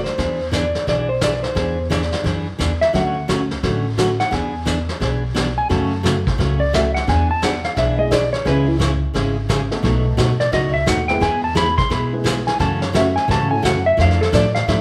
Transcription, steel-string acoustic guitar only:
0.18 E3 B3 D4 G#4
0.51 E3 B3 D4 G#4
0.87 E3 B3 D4 G#4
1.21 E3 B3 D4 G#4
1.55 E3 B3 D4 G#4
1.90 E3 B3 D4 G#4
2.24 E3 B3 D4 G#4
2.58 E3 B3 D4 G#4
2.93 D3 F#3 A3 C#4 F#4
3.28 D3 F#3 A3 C#4 F#4
3.63 D3 F#3 A3 C#4 F#4
3.98 D3 F#3 A3 C#4 F#4
4.31 E3 B3 D4 G#4
4.65 E3 B3 D4 G#4
5.00 E3 B3 D4 G#4
5.34 E3 B3 D4 G#4
5.69 C#3 F#3 A3 C#4 F#4
6.03 C#3 F#3 A3 C#4 F#4
6.38 C#3 F#3 A3 C#4 F#4
6.73 C#3 F#3 A3 C#4 F#4
7.07 E3 B3 D4 G#4
7.42 E3 B3 D4 G#4
7.76 E3 B3 D4 G#4
8.11 E3 B3 D4 G#4
8.45 C#3 G#3 C#4 E4 G#4
8.79 C#3 G#3 C#4 E4 G#4
9.14 C#3 G#3 C#4 E4 G#4
9.49 C#3 G#3 C#4 E4 G#4
9.82 B2 F#3 A3 D#4 F#4
10.17 B2 F#3 A3 D#4 F#4
10.52 B2 F#3 A3 D#4 F#4
10.86 B2 F#3 A3 D#4 F#4
11.20 E3 G#3 B3 E4 G#4
11.55 E3 G#3 B3 E4 G#4
11.90 E3 G#3 B3 E4 G#4
12.24 E3 G#3 B3 E4 G#4
12.59 C#3 E3 A3 C#4 F#4
12.93 C#3 E3 A3 C#4 F#4
13.28 C#3 E3 A3 C#4 F#4
13.62 C#3 E3 A3 C#4 F#4
13.97 F3 A3 D4 E4 A4
14.32 F3 A3 D4 E4 A4
14.68 F3 A3 D4 E4 A4

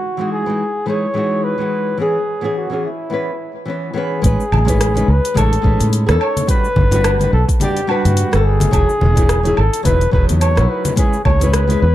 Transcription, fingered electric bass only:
4.24 A1
4.52 A1
5.08 C#2
5.36 A1
5.64 A1
5.81 A2
6.08 E2
6.77 G1
7.33 B1
8.05 G2
8.34 G1
8.73 E1
9.02 E1
9.58 G#1
9.85 E1
10.13 E1
10.30 E2
10.58 B1
11.26 C#2
11.82 E2

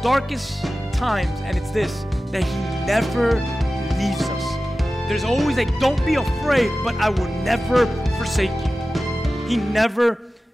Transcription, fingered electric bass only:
Already playing: G1
0.49 G1
0.94 G1
1.53 G1
2.12 B1
2.42 C2
2.87 C2
3.31 C2
3.91 C2
4.50 G1
4.80 F1
5.24 F1
5.68 F1
6.28 F1
6.88 F1
7.17 E1
7.62 E1
8.06 E1
8.65 E1
9.25 D2

